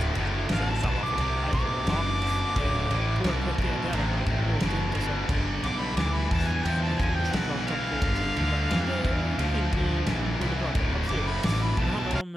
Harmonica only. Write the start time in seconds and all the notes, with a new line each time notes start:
0.52 F5
0.68 A5
1.03 D6
1.54 D6
5.64 D6
5.80 B5
5.96 D6
6.14 B5
6.31 A5
6.47 G#5
6.65 G5
6.82 A5
6.99 G#5
7.15 G5
7.33 F#5
7.67 F5
11.09 D6
11.27 B5
11.45 D6
11.62 B5
11.79 A5
11.97 A5
12.15 F5